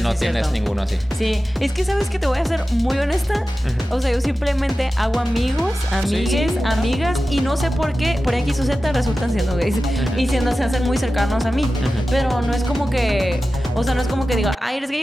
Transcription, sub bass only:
0.00 0.10 B1 loud
0.11 0.21 B1 medium
0.44 0.55 B1 loud
0.55 0.66 B1 medium
0.88 1.00 B1 loud
1.00 1.11 B1 medium
1.33 1.44 B1 loud
1.45 1.55 B1 medium
1.78 1.89 B1 loud
1.90 2.00 B1 medium
2.23 2.34 B1 loud
2.35 2.45 B1 medium
2.68 2.79 B1 loud
2.79 2.90 B1 medium
3.12 3.23 B1 medium
3.24 3.35 B1 medium
3.57 3.68 B1 loud
3.69 3.79 B1 medium
4.02 4.13 B1 loud
4.14 4.24 B1 medium
4.47 4.58 B1 loud
4.58 4.69 B1 medium
4.91 5.03 B1 loud
5.03 5.14 B1 medium
5.36 5.47 B1 loud
5.48 5.58 B1 medium
5.81 5.92 B1 loud
5.93 6.03 B1 medium
6.26 6.37 B1 loud
6.38 6.48 B1 medium
6.71 6.82 B1 loud
6.82 6.93 B1 medium
7.15 7.26 B1 loud
7.27 7.38 B1 medium
7.60 7.71 B1 loud
7.72 7.82 B1 medium
8.05 8.16 B1 loud
8.17 8.27 B1 medium
8.50 8.61 B1 loud
8.61 8.72 B1 medium
8.94 9.06 B1 loud
9.06 9.17 B1 medium
9.39 9.50 B1 loud
9.51 9.61 B1 medium
9.84 9.95 B1 loud
9.96 10.06 B1 medium
10.29 10.40 B1 loud
10.40 10.51 B1 medium
10.73 10.85 B1 loud
10.85 10.96 B1 medium
11.18 11.29 B1 loud
11.30 11.41 B1 medium
11.63 11.74 B1 loud
11.75 11.85 B1 medium
12.08 12.19 B1 loud
12.20 12.30 B1 medium
12.53 12.64 B1 loud
12.64 12.75 B1 medium
12.97 13.09 B1 medium
13.09 13.20 B1 medium
13.42 13.53 B1 loud
13.54 13.64 B1 medium
13.87 13.98 B1 loud
13.99 14.09 B1 medium
14.32 14.43 B1 loud
14.44 14.54 B1 medium

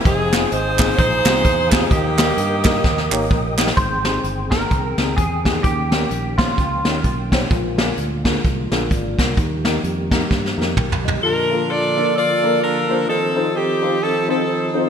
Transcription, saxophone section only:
0.05 0.95 C4 medium
0.05 0.51 D#4 medium
0.05 0.49 G#4 loud
0.52 0.96 D#4 medium
0.52 0.97 G#4 medium
0.52 0.96 C5 loud
0.97 1.87 D#4 medium
0.97 1.70 G#4 medium
0.97 1.68 C5 loud
1.71 1.91 G#4 medium
1.89 3.26 A#3 medium
1.89 3.26 D#4 medium
1.89 3.30 G4 medium
11.23 12.12 D4 medium
11.23 11.69 F4 medium
11.23 11.67 A#4 loud
11.70 12.15 F4 medium
11.70 12.15 A4 medium
11.70 12.15 D5 loud
12.16 12.60 F4 medium
12.16 13.05 A4 medium
12.16 12.59 D5 loud
12.61 13.05 D4 medium
12.61 13.05 F4 medium
12.61 13.05 A#4 medium
13.08 13.53 C4 medium
13.08 13.54 D#4 medium
13.08 13.52 A4 medium
13.55 14.00 C4 medium
13.55 14.00 D#4 medium
13.55 14.01 G4 medium
14.02 14.28 C4 medium
14.02 14.28 D#4 medium
14.02 14.28 A4 medium
14.29 14.89 C4 medium
14.29 14.89 D#4 medium
14.29 14.72 A4 medium

